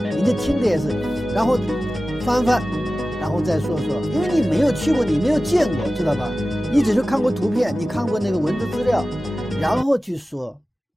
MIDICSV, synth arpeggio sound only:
0, 0, Header, 1, 2, 480
1, 0, Start_track
1, 0, Key_signature, 5, "minor"
1, 0, Tempo, 521739
1, 1311, Time_signature, 4, 2, 24, 8
1, 9050, End_track
2, 0, Start_track
2, 0, Title_t, "Synth arpeggio sound"
2, 0, Program_c, 0, 84
2, 0, Note_on_c, 0, 44, 73
2, 105, Note_off_c, 0, 44, 0
2, 111, Note_on_c, 0, 51, 70
2, 225, Note_off_c, 0, 51, 0
2, 231, Note_on_c, 0, 44, 94
2, 345, Note_off_c, 0, 44, 0
2, 351, Note_on_c, 0, 59, 99
2, 439, Note_off_c, 0, 59, 0
2, 471, Note_on_c, 0, 44, 72
2, 559, Note_off_c, 0, 44, 0
2, 592, Note_on_c, 0, 44, 72
2, 705, Note_off_c, 0, 44, 0
2, 712, Note_on_c, 0, 51, 74
2, 826, Note_off_c, 0, 51, 0
2, 832, Note_on_c, 0, 44, 97
2, 945, Note_off_c, 0, 44, 0
2, 952, Note_on_c, 0, 59, 96
2, 1039, Note_off_c, 0, 59, 0
2, 1073, Note_on_c, 0, 44, 73
2, 1160, Note_off_c, 0, 44, 0
2, 1194, Note_on_c, 0, 44, 73
2, 1306, Note_off_c, 0, 44, 0
2, 1315, Note_on_c, 0, 51, 79
2, 1427, Note_off_c, 0, 51, 0
2, 1434, Note_on_c, 0, 44, 96
2, 1547, Note_off_c, 0, 44, 0
2, 1554, Note_on_c, 0, 59, 98
2, 1640, Note_off_c, 0, 59, 0
2, 1674, Note_on_c, 0, 44, 74
2, 1760, Note_off_c, 0, 44, 0
2, 1792, Note_on_c, 0, 44, 80
2, 1905, Note_off_c, 0, 44, 0
2, 1914, Note_on_c, 0, 51, 73
2, 2026, Note_off_c, 0, 51, 0
2, 2033, Note_on_c, 0, 44, 96
2, 2146, Note_off_c, 0, 44, 0
2, 2153, Note_on_c, 0, 59, 95
2, 2240, Note_off_c, 0, 59, 0
2, 2272, Note_on_c, 0, 44, 79
2, 2359, Note_off_c, 0, 44, 0
2, 2394, Note_on_c, 0, 44, 73
2, 2506, Note_off_c, 0, 44, 0
2, 2515, Note_on_c, 0, 51, 72
2, 2627, Note_off_c, 0, 51, 0
2, 2633, Note_on_c, 0, 44, 99
2, 2746, Note_off_c, 0, 44, 0
2, 2753, Note_on_c, 0, 59, 96
2, 2840, Note_off_c, 0, 59, 0
2, 2873, Note_on_c, 0, 44, 75
2, 2960, Note_off_c, 0, 44, 0
2, 2991, Note_on_c, 0, 44, 75
2, 3105, Note_off_c, 0, 44, 0
2, 3112, Note_on_c, 0, 51, 72
2, 3225, Note_off_c, 0, 51, 0
2, 3231, Note_on_c, 0, 44, 97
2, 3345, Note_off_c, 0, 44, 0
2, 3351, Note_on_c, 0, 59, 96
2, 3439, Note_off_c, 0, 59, 0
2, 3470, Note_on_c, 0, 44, 73
2, 3558, Note_off_c, 0, 44, 0
2, 3590, Note_on_c, 0, 44, 72
2, 3704, Note_off_c, 0, 44, 0
2, 3709, Note_on_c, 0, 51, 78
2, 3824, Note_off_c, 0, 51, 0
2, 3829, Note_on_c, 0, 44, 98
2, 3944, Note_off_c, 0, 44, 0
2, 3950, Note_on_c, 0, 59, 96
2, 4038, Note_off_c, 0, 59, 0
2, 4069, Note_on_c, 0, 44, 73
2, 4158, Note_off_c, 0, 44, 0
2, 4188, Note_on_c, 0, 44, 78
2, 4303, Note_off_c, 0, 44, 0
2, 4308, Note_on_c, 0, 51, 72
2, 4424, Note_off_c, 0, 51, 0
2, 4431, Note_on_c, 0, 44, 96
2, 4545, Note_off_c, 0, 44, 0
2, 4549, Note_on_c, 0, 59, 99
2, 4638, Note_off_c, 0, 59, 0
2, 4671, Note_on_c, 0, 44, 82
2, 4759, Note_off_c, 0, 44, 0
2, 4791, Note_on_c, 0, 44, 75
2, 4905, Note_off_c, 0, 44, 0
2, 4911, Note_on_c, 0, 51, 76
2, 5025, Note_off_c, 0, 51, 0
2, 5028, Note_on_c, 0, 44, 95
2, 5144, Note_off_c, 0, 44, 0
2, 5150, Note_on_c, 0, 59, 97
2, 5238, Note_off_c, 0, 59, 0
2, 5268, Note_on_c, 0, 44, 74
2, 5357, Note_off_c, 0, 44, 0
2, 5389, Note_on_c, 0, 44, 72
2, 5504, Note_off_c, 0, 44, 0
2, 5509, Note_on_c, 0, 51, 73
2, 5624, Note_off_c, 0, 51, 0
2, 5630, Note_on_c, 0, 44, 97
2, 5744, Note_off_c, 0, 44, 0
2, 5749, Note_on_c, 0, 59, 97
2, 5838, Note_off_c, 0, 59, 0
2, 5869, Note_on_c, 0, 44, 72
2, 5958, Note_off_c, 0, 44, 0
2, 5988, Note_on_c, 0, 44, 73
2, 6103, Note_off_c, 0, 44, 0
2, 6110, Note_on_c, 0, 51, 80
2, 6224, Note_off_c, 0, 51, 0
2, 6228, Note_on_c, 0, 44, 94
2, 6343, Note_off_c, 0, 44, 0
2, 6349, Note_on_c, 0, 56, 74
2, 6403, Note_off_c, 0, 56, 0
2, 6470, Note_on_c, 0, 56, 74
2, 6579, Note_off_c, 0, 56, 0
2, 6590, Note_on_c, 0, 56, 80
2, 6704, Note_off_c, 0, 56, 0
2, 6710, Note_on_c, 0, 44, 74
2, 6798, Note_off_c, 0, 44, 0
2, 6830, Note_on_c, 0, 44, 75
2, 6918, Note_off_c, 0, 44, 0
2, 6951, Note_on_c, 0, 59, 96
2, 7065, Note_off_c, 0, 59, 0
2, 7069, Note_on_c, 0, 44, 79
2, 7184, Note_off_c, 0, 44, 0
2, 7188, Note_on_c, 0, 51, 72
2, 7304, Note_off_c, 0, 51, 0
2, 7308, Note_on_c, 0, 44, 101
2, 7423, Note_off_c, 0, 44, 0
2, 7429, Note_on_c, 0, 59, 96
2, 7518, Note_off_c, 0, 59, 0
2, 7551, Note_on_c, 0, 44, 78
2, 7639, Note_off_c, 0, 44, 0
2, 7673, Note_on_c, 0, 44, 72
2, 7786, Note_off_c, 0, 44, 0
2, 7792, Note_on_c, 0, 51, 72
2, 7906, Note_off_c, 0, 51, 0
2, 7912, Note_on_c, 0, 44, 95
2, 8025, Note_off_c, 0, 44, 0
2, 8032, Note_on_c, 0, 59, 99
2, 8119, Note_off_c, 0, 59, 0
2, 8151, Note_on_c, 0, 44, 71
2, 8239, Note_off_c, 0, 44, 0
2, 8271, Note_on_c, 0, 44, 72
2, 8385, Note_off_c, 0, 44, 0
2, 8393, Note_on_c, 0, 51, 75
2, 8506, Note_off_c, 0, 51, 0
2, 8510, Note_on_c, 0, 44, 97
2, 8624, Note_off_c, 0, 44, 0
2, 8630, Note_on_c, 0, 59, 101
2, 8718, Note_off_c, 0, 59, 0
2, 8751, Note_on_c, 0, 44, 75
2, 8839, Note_off_c, 0, 44, 0
2, 8872, Note_on_c, 0, 44, 73
2, 8985, Note_off_c, 0, 44, 0
2, 8990, Note_on_c, 0, 51, 79
2, 9050, Note_off_c, 0, 51, 0
2, 9050, End_track
0, 0, End_of_file